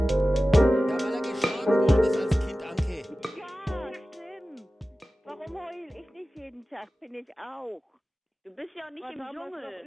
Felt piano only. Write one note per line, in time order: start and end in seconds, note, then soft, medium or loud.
0.00 0.18 G#3 medium
0.00 0.19 C#4 medium
0.00 0.20 E4 medium
0.00 0.21 A#4 medium
0.53 1.32 G#3 medium
0.53 0.61 B3 medium
0.53 1.33 G4 medium
0.57 1.36 C4 medium
0.57 1.34 A#4 medium
1.66 1.81 G#3 medium
1.66 1.81 C4 medium
1.66 1.82 G4 medium
1.71 1.83 A#4 medium
1.88 3.12 G#3 medium
1.88 3.13 C4 medium
1.88 3.14 G4 medium
1.88 1.97 A4 medium
1.98 3.17 A#4 medium
3.67 4.94 G#3 medium
3.67 4.94 D#4 medium
3.67 4.95 F#4 medium
3.67 4.96 C5 medium
5.25 5.39 G#3 medium
5.25 5.40 D#4 medium
5.25 5.41 F#4 medium
5.25 5.41 G#4 medium
5.46 5.88 G#3 medium
5.46 5.92 D#4 medium
5.46 5.92 F#4 medium
5.46 5.93 C5 medium
5.90 7.35 G#3 medium
5.90 7.36 C#4 medium
5.90 7.36 E4 medium
5.94 7.37 A#4 medium